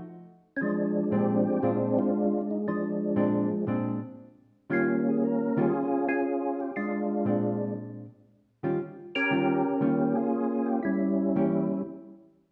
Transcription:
0.57 C#4
0.61 F3 G#3 D4
1.11 A#2 G#3 C4 D4 G4
1.63 A#2 G#3 C4 D4 F4
1.98 G#3 D4 F4
2.41 D4
2.51 D#4
2.68 F3 G#3 D4
3.16 A#2 G#3 C4 D4
3.67 A#2 G#3 C4 D4
4.70 D#3 G3 A#3 C#4 F4
5.08 G#4
5.24 A#4
5.57 D#3 G3 C#4 F4 G#4
6.09 C#4 F4 G#4
6.60 G4
6.76 G#3 D4 F4
7.25 A#2 G#3 C4 D4
8.63 D#3 G3 C#4 F4
9.15 C#4 G4 A#4
9.31 D#3 G3 C#4 F4
9.64 A#4
9.80 D#3 G3 A#3 C#4 F4 G4
10.15 C#4 F4 G#4
10.66 G4
10.83 G3 C#4 E4
11.36 E3 A#3 C#4 G4

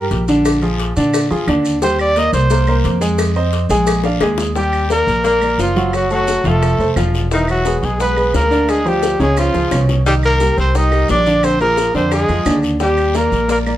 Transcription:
Already playing: G3 G4 A#4
0.11 A#1, cowbell, short guiro, maracas
0.28 D3 D4 D5, short guiro, maracas
0.45 cowbell, long guiro, claves, maracas
0.62 F3 F4 G#4, maracas
0.79 cowbell, short guiro, maracas
0.96 A#2 D3 D4 D5, short guiro, maracas
1.14 cowbell, long guiro, claves, maracas
1.31 F2 F3 F4 G#4, maracas
1.47 D#2 D3 D4 D5, cowbell, short guiro, claves, maracas
1.65 short guiro, maracas
1.82 G3 G4 C5 G5, cowbell, long guiro, maracas
1.99 D5, claves, maracas
2.16 A#3 A#4 D5 D#5, cowbell, short guiro, maracas
2.33 C2 C5, cowbell, short guiro, maracas
2.50 A#3 A#4 C5, cowbell, long guiro, maracas
2.67 A#3 A#4 C5, claves, maracas
2.84 F2, cowbell, short guiro, maracas
3.01 G#3 G#4 G#5, short guiro, maracas
3.18 cowbell, long guiro, claves, maracas
3.36 C4 C5 D#5, maracas
3.53 cowbell, short guiro, maracas
3.69 A#1 G#3 G#4 G#5, short guiro, maracas
3.87 cowbell, long guiro, claves, maracas
4.04 D4 D5 F5, high bongo, maracas
4.21 D#2 G#3 G#4 G#5, cowbell, high bongo, short guiro, claves, maracas
4.38 low bongo, short guiro, maracas
4.56 G3 G4 G5, high bongo, long guiro, maracas
4.73 claves, maracas
4.90 A#3 A#4 D5, high bongo, short guiro, maracas
5.07 A#1, high bongo, short guiro, maracas
5.24 A#3 A#4 D5, high bongo, long guiro, maracas
5.41 A#3 A#4 D5, high bongo, claves, maracas
5.58 F#1 F3 F4, high bongo, low bongo, short guiro, maracas
5.76 F#3 F#4 F#5, high bongo, short guiro, maracas
5.93 F#3 F#4, high bongo, long guiro, claves, maracas
6.10 F#3 A3 F#4 A4 C#5, maracas
6.27 high bongo, short guiro, maracas
6.44 F1 F3 A3 F4 F5, high bongo, short guiro, maracas
6.48 A4
6.62 high bongo, long guiro, claves, maracas
6.79 F1 A3 A4 C5, high bongo, maracas
6.96 E1 F3 F4 F5, high bongo, low bongo, short guiro, claves, maracas
7.14 high bongo, short guiro, maracas
7.31 D#3 E3 D#4 E4 E5, high bongo, long guiro, maracas
7.48 F#3 F#4, claves, maracas
7.65 G#3 G#4 B4, high bongo, short guiro, maracas
7.78 F#3 F#4
7.83 B1 G#3 G#4, high bongo, short guiro, maracas
7.99 G#3 B3 G#4 B4, high bongo, long guiro, maracas
8.17 G#3 G#4 B4, high bongo, claves, maracas
8.34 D2 A#3 A#4, high bongo, low bongo, short guiro, maracas
8.50 D3 D4 D5, high bongo, short guiro, maracas
8.69 G#3 G#4, high bongo, long guiro, claves, maracas
8.85 F3 G3 F4 G4 C5, maracas
9.03 high bongo, short guiro, maracas
9.20 C#2 C#3 G#3 C#4 G#4 C#5, high bongo, short guiro, maracas
9.37 F3 F4, high bongo, long guiro, claves, maracas
9.54 C#2 F3 F4 G#4, high bongo, maracas
9.71 C2 B2 C#4 C#5, low bongo, short guiro, claves, maracas
9.89 low bongo, short guiro, maracas
10.06 D#3 G3 D#4 G4 D#5, high bongo, long guiro, maracas
10.23 A#3 A#4, claves, maracas
10.40 G3 G4 A#4, high bongo, short guiro, maracas
10.58 C2 C4 C5, high bongo, short guiro, maracas
10.74 G3 D#4 G4 A#4 D#5, high bongo, long guiro, maracas
10.91 G3 G4 A#4, high bongo, claves, maracas
11.09 A#1 D4 D5, high bongo, low bongo, short guiro, maracas
11.26 D3 D4 D5, high bongo, short guiro, maracas
11.43 C4 C5, high bongo, long guiro, claves, maracas
11.60 F3 A#3 F4 G#4 A#4, maracas
11.78 high bongo, short guiro, maracas
11.94 F2 D3 C4 D4 C5 D5, high bongo, short guiro, maracas
12.11 G#3 G#4, high bongo, long guiro, claves, maracas
12.29 F2 F3 F4 G#4, high bongo, maracas
12.46 D#2 D3 D4 D5, high bongo, low bongo, short guiro, claves, maracas
12.63 high bongo, short guiro, maracas
12.80 G3 G4 G5, high bongo, long guiro, maracas
12.97 claves, maracas
13.14 A#3 A#4 D5, high bongo, short guiro, maracas
13.32 A#1, high bongo, short guiro, maracas
13.48 A#3 A#4 D5, high bongo, long guiro, maracas
13.66 A#3 A#4 D5, high bongo, claves, maracas

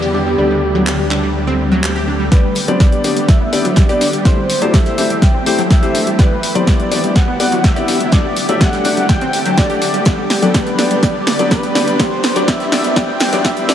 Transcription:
Already playing: E2 D3 G3 B3 E4 G4 D5
0.02 G4
0.14 D4 G4
0.26 G3
0.38 D2 G3 A3 D4 G4 D5
0.51 G3
0.75 F#3
0.87 G4, clap
0.99 G3
1.11 D4, clap
1.23 G3
1.47 C4
1.72 F#3
1.83 G4, clap
1.96 G4
2.08 D4
2.20 G3
2.32 D3 G3 B3 D4 G4 B4 D5, kick, snare, closed hi-hat
2.44 G3
2.55 closed hi-hat, open hi-hat
2.68 F#3 B3 D4 G4 C5 D5, closed hi-hat
2.80 G4 D5, kick, snare, closed hi-hat
2.92 G3, closed hi-hat
3.04 B3 D4 G4 D5, closed hi-hat, open hi-hat
3.17 G3, closed hi-hat
3.28 E5, kick, snare, closed hi-hat
3.41 B3
3.53 B3 D4 G4 D5, closed hi-hat, open hi-hat
3.65 F#3, closed hi-hat
3.76 G4 D5, kick, snare, closed hi-hat
3.89 B3 D4 G4 D5, closed hi-hat
4.01 D4, snare, closed hi-hat, open hi-hat
4.13 G3, closed hi-hat
4.25 E3 G3 A3 C4 E4 G4 C5, kick, snare, closed hi-hat
4.38 G3
4.49 snare, closed hi-hat, open hi-hat
4.62 F#3 A3 E4 G4 C5 D5, closed hi-hat
4.74 G4 E5, kick, snare, closed hi-hat
4.86 G3, snare, closed hi-hat
4.98 A3 D4 E4 G4 C5, closed hi-hat, open hi-hat
5.10 G3, closed hi-hat
5.22 G5, kick, snare, closed hi-hat
5.34 C4
5.46 A3 E4 G4 C5, closed hi-hat, open hi-hat
5.58 F#3, snare, closed hi-hat
5.70 G4 E5, kick, snare, closed hi-hat
5.83 A3 E4 G4 C5, closed hi-hat
5.95 D4, closed hi-hat, open hi-hat
6.07 G3, closed hi-hat
6.19 D3 G3 B3 E4 G4 B4 D5, kick, snare, closed hi-hat
6.31 G3
6.43 closed hi-hat, open hi-hat
6.55 F#3 B3 E4 G4 C5 D5, closed hi-hat
6.67 G4 D5, kick, snare, closed hi-hat
6.79 G3, closed hi-hat
6.91 B3 D4 E4 G4 D5, closed hi-hat, open hi-hat
7.04 G3, closed hi-hat
7.16 F#5, kick, snare, closed hi-hat
7.28 B3
7.40 B3 E4 G4 D5, closed hi-hat, open hi-hat
7.52 F#3, closed hi-hat
7.64 G4 E5, kick, snare, closed hi-hat
7.76 B3 E4 G4 D5, closed hi-hat
7.88 D4, snare, closed hi-hat, open hi-hat
8.00 G3, closed hi-hat
8.12 G3 A3 D4 G4 A4 D5, kick, snare, closed hi-hat
8.25 G3
8.36 snare, closed hi-hat, open hi-hat
8.49 F#3 A3 D4 G4 D5 E5, closed hi-hat
8.60 G4 F#5, kick, snare, closed hi-hat
8.73 G3, snare, closed hi-hat
8.84 A3 D4 G4 D5, closed hi-hat, open hi-hat
8.97 G3, closed hi-hat
9.09 G5, kick, snare, closed hi-hat
9.21 C4, closed hi-hat
9.33 closed hi-hat, open hi-hat
9.45 F#3, snare, closed hi-hat
9.57 A3 D4 G4 D5, kick, snare, closed hi-hat
9.70 G4, closed hi-hat
9.81 D4, closed hi-hat, open hi-hat
9.94 G3, closed hi-hat
10.05 G3 B3 D4 G4 B4 D5, kick, snare, closed hi-hat
10.18 G3
10.30 snare, closed hi-hat, open hi-hat
10.42 F#3 B3 D4 G4 A4 D5, closed hi-hat
10.54 G4 B4, kick, snare, closed hi-hat
10.67 G3, closed hi-hat
10.78 B3 D4 G4 D5, snare, closed hi-hat, open hi-hat
10.91 G3, closed hi-hat
11.03 G3 B3 D4 G4 D5, kick, snare, closed hi-hat
11.15 G3
11.27 snare, closed hi-hat, open hi-hat
11.39 F#3 B3 D4 G4 D5, closed hi-hat
11.51 G4 B4, kick, snare, closed hi-hat
11.63 G3, closed hi-hat
11.75 B3 D4 G4 D5, snare, closed hi-hat, open hi-hat
11.88 G3, closed hi-hat
11.99 E3 G3 A3 B3 G4 C5 C6, kick, snare, closed hi-hat
12.12 G3
12.23 snare, closed hi-hat, open hi-hat
12.36 F#3 B3 D4 G4 D5, closed hi-hat
12.48 G4 E5, kick, snare, closed hi-hat
12.60 G3, snare, closed hi-hat
12.72 B3 D4 G4 D5, snare, closed hi-hat, open hi-hat
12.84 G3, closed hi-hat
12.96 G3 D4 G4 D5 G5, kick, snare, closed hi-hat
13.09 G3
13.20 snare, closed hi-hat, open hi-hat
13.32 F#3 B3 D4 G4 D5, snare, closed hi-hat
13.44 G4 E5, kick, snare, closed hi-hat
13.56 G3, closed hi-hat
13.69 B3 D4 G4 D5, snare, closed hi-hat, open hi-hat

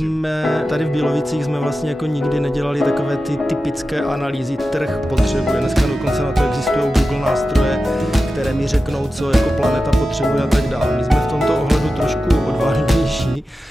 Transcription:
0.43 E2 B2 B3 F#4 G#4 E5
1.02 B3 F#4 G#4 E5
1.61 B3 F#4 G#4 E5
2.21 B3 F#4 G#4 B4
2.80 E2 E3 C#4 E4 G#4 D#5
3.39 C#4 D#4 G#4 D#5
3.46 E4
3.98 C#4 E4 G#4 D#5
4.58 C#4 E4 G#4 C#5, snare
4.88 G#4 D#5, mid tom
5.03 floor tom
5.17 E1 F#3 G#3 D#4, kick, crash
5.47 G#4 E5, closed hi-hat
5.62 A1 E4
5.76 D#4, kick, snare, clap, closed hi-hat, tambourine
6.07 G#1 C#4 F#4 D#5, closed hi-hat, floor tom
6.36 E1 B3 B4 F#5, kick, closed hi-hat
6.52 snare
6.66 D#4 G#4 E5, closed hi-hat
6.82 closed hi-hat
6.95 E1, kick, snare, clap, closed hi-hat, tambourine
7.11 floor tom
7.26 F#1 F#4 D#5, closed hi-hat
7.55 E1 F#3 G#3 D#4, kick, closed hi-hat
7.85 D#4 B4, closed hi-hat
8.00 A1 E4
8.14 D#4, kick, snare, clap, closed hi-hat, tambourine
8.44 G#1 C#4, closed hi-hat, floor tom
8.74 E1, kick, closed hi-hat
8.89 B3, snare
9.04 closed hi-hat
9.18 C#4, closed hi-hat
9.33 E1 D#4 E4 C#5, kick, snare, clap, closed hi-hat, tambourine
9.49 floor tom
9.63 G#1 B3 A4 D#5, closed hi-hat
9.93 A1 E4, kick, closed hi-hat
10.23 A3 C#4 E4 G#4 E5, closed hi-hat
10.38 D#2 F#4
10.52 E4, kick, snare, clap, closed hi-hat, tambourine
10.81 C#2 C#4 F#4 D#5, closed hi-hat, floor tom
11.10 A1 B3 A4 F#5, kick, closed hi-hat
11.41 E4 G#4 E5, closed hi-hat
11.56 closed hi-hat
11.71 A1 E3 A3 C#4, kick, snare, clap, closed hi-hat, tambourine
11.86 floor tom
12.00 G#1 F#4 D#5, closed hi-hat
12.30 A1 E3 A3 C#4 E4, kick, closed hi-hat
12.60 E4 C#5, closed hi-hat
12.75 C#2 F#4
12.89 E4, kick, snare, clap, closed hi-hat, tambourine
13.19 B1 C#4, closed hi-hat, floor tom

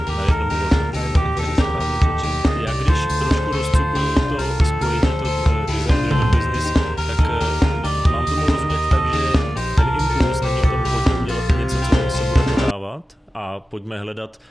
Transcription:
0.07 D#2 G4 A#4, open hi-hat
0.28 D#2 D#4 A4 A#4, kick, closed hi-hat
0.50 D#2 D#4 G4, open hi-hat
0.71 D2 A#3 F4, kick, snare, closed hi-hat
0.93 D2 D#4 G4 A4, open hi-hat
1.15 D#2 D#4 G4, kick, closed hi-hat
1.37 D#2 A4, open hi-hat
1.48 D#4 G4
1.58 D#2 G4 A#4, kick, snare, closed hi-hat
1.79 D#2 G4 A#4, open hi-hat
2.02 D#2 D#4 A4, kick, closed hi-hat
2.23 D#2 D#4 G4, open hi-hat
2.45 D2 A#3 F4 D#5, kick, snare, closed hi-hat
2.66 C2 D#4 G4 D5, open hi-hat
2.88 D2 F4 A4 C5, kick, closed hi-hat
3.10 D2, open hi-hat
3.21 F4 A4
3.31 D2 A4 C5, kick, snare, closed hi-hat
3.52 D2 A4 C5, open hi-hat
3.74 D2 F4 A4 C5, kick, closed hi-hat
3.95 D2 E4 G4, open hi-hat
4.17 C2 D4 F4, kick, snare, closed hi-hat
4.38 C2 F4 A4 A#4, open hi-hat
4.60 D2 F4 A4, kick, closed hi-hat
4.81 D2 A#4, open hi-hat
4.92 F4 A4
5.03 D2 A4 C5, kick, snare, closed hi-hat
5.24 D2 A4 C5, open hi-hat
5.46 D2 F4 A4, kick, closed hi-hat
5.67 D2 E4 G4, open hi-hat
5.89 C2 D4 F4 C5, kick, snare
6.11 C2 F4 A4 C5, mid tom
6.22 floor tom
6.33 D#2 D#4 G4, kick, closed hi-hat
6.54 D#2, open hi-hat
6.65 D#4 G4
6.76 D#2 G4 A#4, kick, snare, closed hi-hat
6.97 D#2 G4 A#4, open hi-hat
7.19 D#2 D#4 A4, kick, closed hi-hat
7.40 D#2 D#4 G4, open hi-hat
7.62 D2 A#3 F4, kick, snare
7.84 D2 D#4 G4 D5, open hi-hat
8.05 D#2 D#4 G4 D#5, kick, closed hi-hat
8.27 D#2, open hi-hat
8.37 D#4 G4
8.48 D#2 G4 A#4 D#5, kick, snare, closed hi-hat
8.69 D#2 G4 A#4, open hi-hat
8.91 D#2 D#4 A4, kick, closed hi-hat
9.13 D#2 D#4 G4, open hi-hat
9.34 D2 A#3 F4 D5, kick, snare, closed hi-hat
9.56 A#1 D#4 G4 C5, open hi-hat
9.77 C2 F4 A#4 A5, kick, closed hi-hat
9.99 C2, open hi-hat
10.10 F4 A4
10.20 C2 G4 C5, kick, snare, closed hi-hat
10.42 C2 G4 A4 C5, open hi-hat
10.64 C2 F4 G4 A4, kick, closed hi-hat
10.85 C2 E4 G4, open hi-hat
11.06 A#1 C4 F4, kick, snare
11.28 A#1 F4 A4, open hi-hat
11.49 C2 C4 G4, kick, closed hi-hat
11.71 C2, open hi-hat
11.82 E4 G4
11.92 C2 G4 C5, kick, snare, closed hi-hat
12.14 C2 A4 C5, open hi-hat
12.36 C2 F4 A4, kick, snare
12.46 snare
12.57 C2 E4 G4, snare

